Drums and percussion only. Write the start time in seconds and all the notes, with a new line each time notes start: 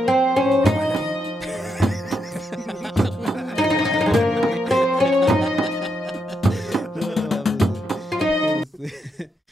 0.07 riq, tombak ka
0.51 riq, tombak ka
0.64 riq, tombak dum, frame drum
0.81 riq
0.94 riq, tombak tek, frame drum
1.07 tombak ka
1.23 riq, tombak ka
1.54 riq
1.69 riq
1.80 riq, tombak dum, frame drum
2.11 riq, tombak tek, frame drum
2.38 riq, tombak ka
2.82 riq, tombak ka
2.96 riq, tombak dum, frame drum
3.11 riq
3.25 riq, tombak tek, frame drum
3.39 tombak ka
3.54 riq, tombak ka
3.84 riq
3.98 riq
4.11 riq, tombak dum, frame drum
4.41 tombak tek, frame drum
4.71 riq, tombak ka
5.14 riq, tombak ka
5.28 riq, tombak dum, frame drum
5.43 tombak ka
5.58 tombak tek, frame drum
5.71 riq
5.85 riq, tombak ka
6.14 riq, tombak ka
6.29 riq
6.43 riq, tombak dum, frame drum
6.72 riq, tombak tek, frame drum
7.01 riq, tombak tek
7.16 riq, tombak ka
7.31 riq, tombak tek
7.46 riq, tombak ka
7.60 riq, tombak dum, frame drum
7.75 riq
7.89 riq, tombak tek, frame drum
8.19 riq, tombak ka
8.48 riq